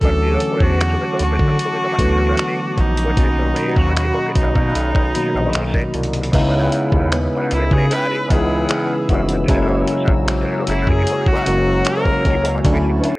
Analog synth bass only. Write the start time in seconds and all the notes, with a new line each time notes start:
0.02 D2
0.61 E2
1.20 D2
1.40 D3
1.99 D2
2.78 A#1
3.17 B1
3.77 D#2
4.36 B1
4.56 B2
4.76 B1
4.95 B1
5.35 A#1
5.55 B1
5.94 C2
6.33 C#2
6.92 D#2
7.52 C#2
7.71 C#3
8.30 C#2
9.09 F1
9.49 F#1
10.08 A#1
10.68 F#1
10.87 F#2
11.47 F#1
12.25 C#2
12.65 D2